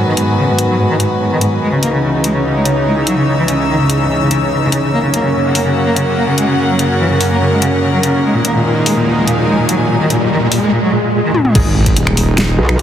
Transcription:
Already playing: supersaw synth G#2 D#3 F#3 B3, string section F#4 B4 G#5
0.07 cello D#3
0.17 cello G#2, closed hi-hat
0.28 cello G#2
0.38 cello C#3
0.48 cello G#2
0.59 cello G#2, closed hi-hat
0.69 cello F#3
0.79 cello G#2
0.90 cello D#3
1.00 cello G#2, closed hi-hat
1.10 cello G#2
1.21 cello G#2
1.31 cello D#3
1.41 cello G#2, closed hi-hat
1.52 cello G#2
1.62 supersaw synth C#2 C#3 E3 D#4, cello G#3, string section D#4
1.72 cello C#3
1.83 cello A#3, closed hi-hat
1.93 cello C#3
2.03 cello C#3
2.14 cello C#3
2.24 cello G#3, closed hi-hat
2.34 cello C#3, string section C#5
2.45 cello C#3
2.55 cello G#3
2.65 cello C#3, closed hi-hat
2.76 cello C#3
2.86 cello G#3
2.96 cello C#3
3.02 string section E6
3.07 cello F#3, closed hi-hat
3.17 cello C#3
3.27 cello C#3
3.38 cello E3
3.48 cello C#3, closed hi-hat
3.59 cello C#3
3.69 cello D#3
3.79 cello C#3
3.90 cello C#3, closed hi-hat
4.00 cello C#3
4.10 cello C#3
4.21 cello C#3
4.31 cello C#3, closed hi-hat
4.41 cello C#3
4.52 cello C#3
4.62 cello C#3
4.72 cello C#3, closed hi-hat
4.83 cello C#3
4.93 supersaw synth F#2 F#3 A#3 C#4, cello A#3, string section C#4, riser
5.03 cello C#3
5.14 cello A#3, closed hi-hat
5.24 cello C#3
5.34 cello C#3
5.45 cello C#3, string section F#5
5.55 cello A#3, open hi-hat
5.63 cello C#3, string section A#4
5.76 cello C#3
5.86 cello A#3
5.96 cello C#3, closed hi-hat
6.07 cello C#3
6.17 cello A#3
6.28 cello C#3
6.38 cello G#3, closed hi-hat
6.48 cello C#3
6.59 cello C#3
6.69 cello F#3
6.79 cello C#3, closed hi-hat
6.90 cello C#3
7.00 cello E3
7.10 cello C#3
7.21 cello C#3, open hi-hat
7.31 cello A#3
7.41 cello C#3
7.52 cello G#3
7.62 cello C#3, closed hi-hat
7.72 cello C#3
7.83 cello C#3
7.93 cello F#3
8.03 cello C#3, closed hi-hat
8.14 cello C#3
8.24 supersaw synth D#2 D#3 G#3 A#3, cello G#3, string section D#4
8.35 cello A#2
8.45 cello A#3, closed hi-hat
8.55 cello A#2
8.65 cello A#2
8.76 cello A#2
8.86 cello G#3, open hi-hat
8.97 cello A#2
9.07 cello A#2, string section G#5
9.17 cello G#3
9.28 cello A#2, closed hi-hat
9.38 cello A#2
9.48 cello G#3
9.59 cello A#2
9.69 cello F#3, closed hi-hat
9.79 cello A#2
9.90 cello A#2
10.00 cello D#3
10.10 cello A#2, closed hi-hat
10.21 cello A#2
10.31 cello D#3
10.41 cello A#2
10.52 cello A#2, open hi-hat
10.62 cello G#3
10.72 cello A#2, swell
10.83 cello F#3
10.93 cello A#2
11.03 cello A#2
11.14 cello A#2
11.24 cello D#3
11.34 cello A#2, high tom
11.45 cello A#2, mid tom
11.55 wobble bass G#1, supersaw synth D#3 G#3 D#4, synth stab G#3 D#4 G#4, kick, closed hi-hat, crash, impact
11.86 string section G#4, kick, closed hi-hat
11.97 wobble bass D#1, closed hi-hat
12.07 finger snap
12.17 open hi-hat
12.38 snare, closed hi-hat
12.59 wobble bass B1
12.69 finger snap

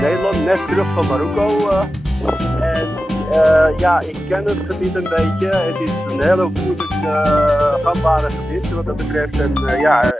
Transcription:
Already playing: steel-string acoustic guitar F3 A3 C4
0.00 upright bass A2, steel-string acoustic guitar E4 A4, electric slide guitar G4 E5, fiddle C5
0.21 muted upright bass stroke
0.32 upright bass E2, steel-string acoustic guitar F3 A3 C4 E4 A4, snare, hi-hat pedal
0.55 electric slide guitar E4 C5, fiddle G4, snare
0.67 upright bass G2, steel-string acoustic guitar D3 F3 B3 D4 G4, electric slide guitar D4 B4, fiddle G4, brush sweep
1.02 upright bass F2, steel-string acoustic guitar D3 F3 B3 D4 G4, snare, hi-hat pedal
1.23 honky-tonk piano D3 G3 B3 D4 F4
1.36 upright bass E2, steel-string acoustic guitar D3 F3 B3 D4 G4, fiddle F4, electric slide guitar A4
1.48 snare
1.59 snare
1.70 upright bass D2, steel-string acoustic guitar D3 F3 B3 D4 G4, floor tom, hi-hat pedal
1.82 floor tom
1.94 mid tom
2.05 upright bass C2, steel-string acoustic guitar C3 G3 B3 E4 G4, brush sweep, kick, snare, crash
2.28 pedal steel guitar E5
2.39 upright bass B1, steel-string acoustic guitar C3 G3 B3 E4 G4, honky-tonk piano E3 G3 B3 C4 E4, snare, hi-hat pedal
2.74 upright bass A1, steel-string acoustic guitar C3 G3 B3 E4 G4, pedal steel guitar D5, brush sweep, snare
2.97 pedal steel guitar C5, muted upright bass stroke
3.09 upright bass G1, steel-string acoustic guitar C3 G3 B3 E4 G4, pedal steel guitar C5, snare, hi-hat pedal
3.32 snare
3.44 upright bass F1, steel-string acoustic guitar F3 C4 D4 A4, honky-tonk piano F3 A3 C4 D4 F4, brush sweep, snare
3.78 upright bass F2, steel-string acoustic guitar F3 C4 D4 A4, snare, hi-hat pedal
4.01 snare
4.13 upright bass D2, steel-string acoustic guitar F3 C4 D4 A4, brush sweep, snare
4.48 upright bass E2, steel-string acoustic guitar F3 C4 D4 A4, snare, hi-hat pedal
4.70 honky-tonk piano G3 G#3 C4 F4 G#4, snare
4.83 upright bass F2, steel-string acoustic guitar F3 G#3 C4 G4, brush sweep, snare
5.06 pedal steel guitar E5
5.17 upright bass G2, steel-string acoustic guitar F3 G#3 C4 G4, snare, hi-hat pedal
5.40 snare
5.52 upright bass C3, steel-string acoustic guitar F3 G#3 C4 G4, pedal steel guitar D5, brush sweep, snare
5.76 pedal steel guitar C5
5.86 upright bass G#2, steel-string acoustic guitar F3 G#3 C4 G4, pedal steel guitar C5, snare, hi-hat pedal
6.08 honky-tonk piano G3 B3 D4 F4 G4, snare
6.21 upright bass G2, steel-string acoustic guitar D3 F3 B3 D4 G4, brush sweep, snare
6.55 upright bass F2, steel-string acoustic guitar D3 F3 B3 D4 G4, honky-tonk piano G3 B3 D4 F4 G4, snare, hi-hat pedal
6.78 pedal steel guitar D6, snare
6.90 upright bass G2, steel-string acoustic guitar D3 F3 B3 D4 G4, pedal steel guitar G5, brush sweep, snare
7.03 pedal steel guitar A5
7.15 pedal steel guitar G5
7.24 upright bass G1, steel-string acoustic guitar D3 F3 B3 D4 G4, pedal steel guitar D5, snare, hi-hat pedal
7.37 pedal steel guitar E5
7.47 pedal steel guitar D5, snare
7.59 upright bass A1, steel-string acoustic guitar E3 G3 C4 E4 A4, pedal steel guitar A4, brush sweep, snare
7.72 pedal steel guitar C5
7.84 pedal steel guitar A4
7.94 upright bass B1, steel-string acoustic guitar E3 G3 C4 E4 A4, pedal steel guitar A4, snare, hi-hat pedal
8.17 snare
8.29 upright bass C2, steel-string acoustic guitar E3 G3 C4 E4 A4, brush sweep, snare
8.63 upright bass G1, steel-string acoustic guitar E3 G3 C4 E4 A4, snare, hi-hat pedal
8.86 honky-tonk piano F#3 A3 C4 D4 F#4
8.98 upright bass A1, steel-string acoustic guitar D3 A3 C4 F#4 A4, brush sweep, snare
9.33 upright bass C2, steel-string acoustic guitar D3 A3 C4 F#4 A4, snare, hi-hat pedal
9.57 pedal steel guitar D6
9.68 upright bass D2, steel-string acoustic guitar D3 A3 C4 F#4 A4, pedal steel guitar F5, brush sweep, snare
9.80 pedal steel guitar A5
9.91 pedal steel guitar F5
10.02 upright bass F#2, steel-string acoustic guitar D3 A3 C4 F#4 A4, honky-tonk piano F#3 A3 C4 D4 F#4, pedal steel guitar D5, snare, hi-hat pedal

